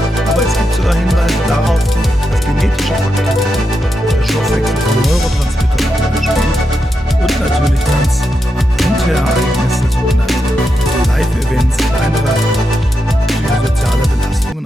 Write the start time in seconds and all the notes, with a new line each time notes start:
0.00 A1 A3 G4 B4 D5 G5
0.16 A3 E4 G4 B4 D5, closed hi-hat
0.26 E5, closed hi-hat
0.31 closed hi-hat
0.36 B4, closed hi-hat
0.39 closed hi-hat
0.42 A1 A3 G4 B4 D5 A5, closed hi-hat
0.54 A1 A3 E4 G4 B4 D5 A5, closed hi-hat, ride
0.73 closed hi-hat
0.82 A3 E4 G4 B4 D5, kick
0.92 closed hi-hat
1.09 A3 E4 G4 B4 D5 E5, kick, closed hi-hat
1.20 E5
1.29 snare, closed hi-hat, ride
1.38 A3 E4 G4 B4 D5
1.48 A1 A3 G4 B4 D5 F#5 G5, closed hi-hat
1.58 D5
1.66 A3 E4 G4 B4 D5, kick, closed hi-hat
1.76 closed hi-hat
1.81 closed hi-hat
1.86 B4, kick, closed hi-hat
1.89 closed hi-hat
1.92 A1 A3 G4 B4 D5 A5, closed hi-hat
2.03 G1 G3 D4 F#4 G4 A4 B4 F#5 A5, kick, closed hi-hat, ride
2.23 closed hi-hat
2.31 G3 D4 F#4 A4 B4, kick
2.42 closed hi-hat
2.60 G3 D4 F#4 A4 B4, kick, closed hi-hat
2.79 snare, closed hi-hat, ride
2.88 G3 D4 F#4 A4 B4 E5
2.98 G1 G3 G4 B4 F#5 A5, closed hi-hat
3.16 G3 D4 F#4 A4 B4, closed hi-hat
3.26 E5, closed hi-hat
3.31 closed hi-hat
3.35 B4, closed hi-hat
3.39 closed hi-hat
3.42 G2 G3 G4 B4 F#5 A5, closed hi-hat
3.54 A1 A3 E4 G4 B4 D5 A5, closed hi-hat, ride
3.73 closed hi-hat
3.82 A3 E4 G4 B4 D5, kick
3.92 closed hi-hat
4.01 A4
4.10 A3 E4 G4 A4 B4 D5, kick, closed hi-hat
4.20 A4
4.29 snare, closed hi-hat, ride
4.38 A3 E4 G4 B4 D5
4.48 A1 A3 G4 A4 B4 D5 G5, closed hi-hat
4.66 A3 E4 G4 B4 D5, closed hi-hat
4.76 closed hi-hat
4.81 closed hi-hat
4.85 A1 A3 G4 B4 D5 B5, closed hi-hat
4.89 closed hi-hat
4.92 closed hi-hat
5.04 D1 D4 A4 C#5 E5 F#5, kick, closed hi-hat, crash, ride
5.23 closed hi-hat
5.33 kick
5.42 closed hi-hat
5.61 kick, closed hi-hat
5.79 snare, closed hi-hat
5.89 E5
5.98 D1 D4 A4 C#5 E5 F#5, closed hi-hat
6.17 closed hi-hat
6.26 E5, closed hi-hat
6.31 closed hi-hat
6.35 D1 D4 A4 B4 C#5 E5 A5, closed hi-hat, open hi-hat
6.42 B4, closed hi-hat
6.54 D1 D4 A4 C#5 E5 F#5, closed hi-hat, ride
6.73 closed hi-hat
6.83 kick
6.92 closed hi-hat
7.11 E5, kick, closed hi-hat
7.20 E5
7.29 snare, closed hi-hat
7.48 D1 D4 A4 C#5 E5 F#5, closed hi-hat
7.57 D5
7.67 D5, kick, closed hi-hat
7.76 closed hi-hat
7.81 closed hi-hat
7.86 D2 D4 A4 B4 C#5 E5 A5, kick, closed hi-hat, open hi-hat
7.92 B4, closed hi-hat
8.04 B1 B3 F#4 C#5 D5 A5, kick, closed hi-hat, ride
8.23 closed hi-hat
8.33 kick
8.42 closed hi-hat
8.61 kick, closed hi-hat
8.79 snare, closed hi-hat
8.89 E5
8.98 B1 B3 F#4 C#5 D5 F#5, closed hi-hat
9.17 closed hi-hat
9.26 E5, closed hi-hat
9.31 closed hi-hat
9.35 B1 B3 F#4 B4 C#5 D5 B5, closed hi-hat, open hi-hat
9.42 B4, closed hi-hat
9.54 B1 B3 F#4 C#5 D5 A5, closed hi-hat, ride
9.73 closed hi-hat
9.83 kick
9.92 closed hi-hat
10.01 A4
10.11 A4, kick, closed hi-hat
10.20 A4
10.29 snare, closed hi-hat
10.48 A4, closed hi-hat
10.58 B1 B3 F#4 C#5 D5 B5
10.67 kick, closed hi-hat
10.76 B1 B3 F#4 C#5 D5 B5, closed hi-hat
10.81 closed hi-hat
10.86 B1 B3 F#4 C#5 D5 A5, kick, closed hi-hat, open hi-hat
10.92 closed hi-hat
11.04 A1 A3 G4 B4 D5 A5, kick, closed hi-hat, ride
11.23 closed hi-hat
11.33 kick
11.42 closed hi-hat
11.61 kick, closed hi-hat
11.79 snare, closed hi-hat
11.89 E5
11.98 A1 A3 G4 B4 D5 G5, closed hi-hat
12.17 closed hi-hat
12.26 E5, closed hi-hat
12.31 closed hi-hat
12.35 A1 A3 G4 B4 D5 B5, closed hi-hat, open hi-hat
12.42 B4, closed hi-hat
12.54 A1 A3 G4 B4 D5 A5, closed hi-hat, ride
12.73 closed hi-hat
12.83 kick
12.92 closed hi-hat
13.11 E5, kick, closed hi-hat
13.20 E5
13.29 snare, closed hi-hat
13.48 A1 A3 G4 B4 D5 F#5 G5, closed hi-hat
13.58 D5
13.67 D5, kick, closed hi-hat
13.76 closed hi-hat
13.81 closed hi-hat
13.85 A1 A3 G4 B4 D5 B5, kick, closed hi-hat, open hi-hat
13.92 B4, closed hi-hat
14.04 G1 G3 G4 B4 F#5 A5, kick, closed hi-hat, ride
14.23 closed hi-hat
14.33 kick
14.42 closed hi-hat